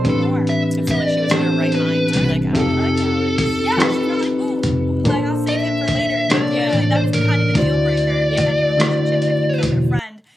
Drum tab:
HH |xxxxxx|xxxxxx|xxxxxx|xxxxxx|
SD |---r--|---r--|---r--|---r--|
BD |o-o---|o-o--o|o-o---|o-o--o|